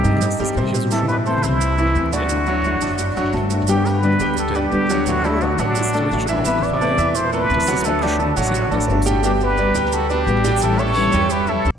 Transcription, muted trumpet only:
0.00 0.40 G4 medium
0.92 1.08 A4 loud
1.08 1.16 B4 medium
1.26 1.45 C5 medium
1.43 2.15 E4 loud
2.13 3.52 F#4 medium
3.70 3.88 G4 medium
3.87 4.38 B4 medium
4.39 4.57 A4 medium
4.56 5.10 G4 loud
5.08 5.27 F#4 loud
5.25 5.44 E4 medium
5.42 5.61 F#4 medium
5.60 6.29 D4 loud
6.46 6.64 B4 loud
6.63 7.17 D5 loud
7.15 7.32 C5 loud
7.33 7.87 B4 loud
7.85 8.04 A4 loud
8.02 8.21 G4 medium
8.20 8.39 A4 medium
8.37 8.79 F#4 medium
9.25 9.32 G4 medium
9.43 9.95 B4 medium
9.94 10.10 A4 medium
10.12 10.64 G4 medium
10.63 10.82 A4 loud
10.80 11.34 C#5 loud
11.32 11.51 B4 medium
11.49 11.71 A4 loud

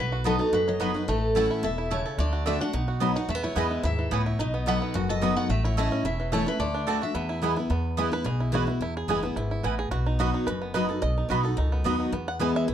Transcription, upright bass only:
0.00 0.36 B1 medium
0.52 0.91 F#1 medium
1.08 1.47 A1 medium
1.63 2.02 E1 medium
2.18 2.57 D2 medium
2.73 3.12 B1 medium
3.28 3.48 E2 medium
3.56 3.79 E2 medium
3.84 4.07 D#2 medium
4.11 4.35 C#2 medium
4.39 4.78 B1 medium
4.95 5.33 F#1 medium
5.49 5.88 A1 loud
6.04 6.43 E1 medium
6.59 6.98 D2 medium
7.15 7.53 E2 medium
7.70 8.09 E2 medium
8.26 8.64 B1 medium
8.81 9.00 E2 medium
9.08 9.32 F#1 medium
9.36 9.60 G#1 medium
9.64 9.87 A1 medium
9.91 10.30 B1 medium
10.47 10.85 F#1 medium
11.02 11.22 B1 medium
11.30 11.53 B1 medium
11.58 11.81 C#2 medium
11.85 12.09 D#2 medium
12.12 12.51 E2 loud
12.68 12.73 B1 medium

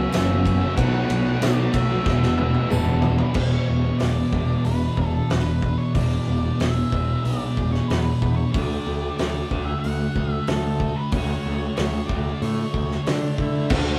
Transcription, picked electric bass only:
0.15 0.63 F#1 loud
0.78 1.02 B1 medium
1.10 1.34 B1 medium
1.41 1.66 B1 loud
1.74 1.99 B1 medium
2.06 2.55 E1 medium
2.71 3.21 E1 medium
3.35 3.57 E1 loud
3.69 3.90 E1 medium
4.01 4.23 E1 medium
4.32 4.54 E1 medium
4.65 4.87 E1 medium
4.97 5.19 E1 medium
5.31 5.74 E1 medium
5.95 6.17 E1 medium
6.28 6.49 E1 medium
6.60 6.82 E1 medium
6.92 7.14 E1 medium
7.25 7.47 B1 medium
7.58 7.79 E1 medium
7.90 8.12 E2 medium
8.22 8.44 E2 medium
8.54 8.76 D2 medium
8.87 9.08 D2 medium
9.20 9.41 D2 medium
9.51 9.73 D2 medium
9.85 10.06 D2 medium
10.15 10.37 D2 medium
10.49 10.92 D2 medium
11.12 11.34 D2 medium
11.46 11.67 D2 medium
11.78 11.99 D2 medium
12.09 12.31 D2 medium
12.42 12.63 A2 medium
12.74 12.96 D2 medium
13.07 13.28 D3 medium
13.38 13.72 D3 medium
13.71 13.95 D2 loud

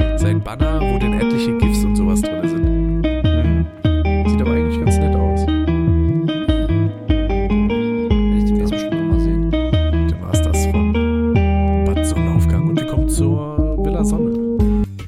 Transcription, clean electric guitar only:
0.00 0.15 D#4 loud
0.00 0.16 D#5 medium
0.20 0.36 E3 medium
0.20 0.36 E4 medium
0.61 0.77 D#4 medium
0.61 0.77 D#5 medium
0.81 0.97 G3 medium
0.81 0.96 G4 medium
1.01 1.17 G#3 medium
1.01 1.17 G#4 medium
1.21 1.60 A#3 medium
1.21 1.59 A#4 medium
1.62 2.20 G#3 medium
1.62 2.19 G#4 loud
2.23 2.39 D#4 medium
2.23 2.39 D#5 medium
2.43 3.01 E3 medium
2.43 3.00 E4 medium
3.04 3.20 D#4 medium
3.04 3.20 D#5 medium
3.24 3.40 D#4 loud
3.24 3.40 D#5 medium
3.44 3.60 E3 medium
3.44 3.60 E4 medium
3.85 4.00 D#4 medium
3.85 4.01 D#5 medium
4.05 4.21 G3 medium
4.05 4.21 G4 medium
4.25 4.41 G#3 medium
4.25 4.41 G#4 medium
4.46 4.84 A#3 medium
4.46 4.84 A#4 medium
4.87 5.44 G3 medium
4.87 5.44 G4 loud
5.48 5.63 D#4 medium
5.48 5.63 D#5 medium
5.67 6.25 E3 medium
5.67 6.25 E4 medium
6.28 6.44 D#4 medium
6.28 6.44 D#5 medium
6.49 6.64 D#4 loud
6.49 6.65 D#5 medium
6.69 6.85 E3 medium
6.69 6.84 E4 medium
7.10 7.25 D#4 medium
7.10 7.26 D#5 medium
7.29 7.46 G3 medium
7.29 7.45 G4 medium
7.50 7.66 G#3 medium
7.50 7.65 G#4 medium
7.70 8.08 A#3 medium
7.70 8.08 A#4 medium
8.11 8.68 G#3 medium
8.11 8.68 G#4 loud
8.72 8.87 D#4 medium
8.72 8.88 D#5 medium
8.92 9.49 E3 medium
8.92 9.49 E4 medium
9.53 9.68 D#4 medium
9.53 9.69 D#5 medium
9.73 9.89 D#4 loud
9.73 9.89 D#5 medium
9.93 10.09 E3 medium
9.93 10.09 E4 medium
10.33 10.49 D#4 medium
10.33 10.50 D#5 medium
10.54 10.70 G3 medium
10.54 10.69 G4 medium
10.74 10.90 G#3 medium
10.74 10.90 G#4 medium
10.94 11.33 A#3 medium
10.94 11.32 A#4 medium
11.36 11.93 G3 medium
11.36 11.92 G4 loud
11.96 12.12 D#4 medium
11.96 12.12 D#5 medium
12.16 12.74 E3 medium
12.16 12.73 E4 medium
12.77 12.92 D#4 medium
12.77 12.93 D#5 medium
12.97 13.13 D#4 loud
13.17 13.33 E3 medium
13.17 13.33 E4 medium
13.58 13.74 D#4 medium
13.58 13.74 D#5 medium
13.78 13.94 G3 medium
13.78 13.94 G4 medium
13.99 14.15 G#3 medium
13.99 14.14 G#4 medium
14.18 14.57 A#3 medium
14.18 14.57 A#4 medium
14.59 14.84 G#3 medium
14.59 14.84 G#4 loud

